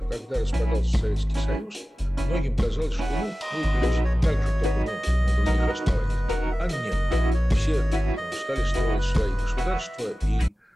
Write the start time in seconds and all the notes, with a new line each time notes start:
Already playing: E1
0.12 closed hi-hat
0.34 F#1, closed hi-hat
0.53 A#1 C#4 E4 B4, closed hi-hat
0.75 closed hi-hat
0.93 G#1, kick, cross-stick, closed hi-hat
1.16 closed hi-hat
1.34 C#4 E4 B4, closed hi-hat
1.75 closed hi-hat
1.98 F#1, closed hi-hat
2.17 F#1 C#4 E4 B4, closed hi-hat
2.58 E1, kick, cross-stick, closed hi-hat
2.80 muted clean electric guitar stroke, closed hi-hat
2.99 C#4 E4 B4 F#5, open hi-hat
3.22 E5
3.41 D#5, crash
3.63 G#1, closed hi-hat
3.82 A#1 D#4 F#4 G#4 B4, closed hi-hat
4.04 C#5
4.22 G#1 C#5, kick, cross-stick, closed hi-hat
4.46 closed hi-hat
4.64 D#4 F#4 G#4 B4, closed hi-hat
4.86 D#5, closed hi-hat
5.03 B1, closed hi-hat
5.28 closed hi-hat
5.46 A#1 D#4 F#4 A#4 B4, closed hi-hat
5.67 D#4 F#4 A#4 B4
5.86 F#1, kick, cross-stick, closed hi-hat
6.10 closed hi-hat
6.28 E1 D#4 F#4 A#4 B4 F#5, closed hi-hat
6.52 E5
6.69 D#5, closed hi-hat
6.92 F#1, closed hi-hat
7.11 A#1 E4 F#4 B4, closed hi-hat
7.32 C#5, closed hi-hat
7.50 G#1, kick, cross-stick, closed hi-hat
7.56 C#5
7.74 closed hi-hat
7.92 E4 F#4 B4, closed hi-hat
8.17 D#5
8.32 closed hi-hat
8.56 F#1, closed hi-hat
8.74 F#1 E4 F#4 B4, closed hi-hat
8.98 B4
9.15 E1, kick, cross-stick, closed hi-hat
9.39 muted clean electric guitar stroke, closed hi-hat
9.57 E4 F#4 B4 F#5, closed hi-hat
9.80 E5
9.98 closed hi-hat
10.20 G#1, closed hi-hat
10.39 A#1 D#4 F#4 G#4 B4, closed hi-hat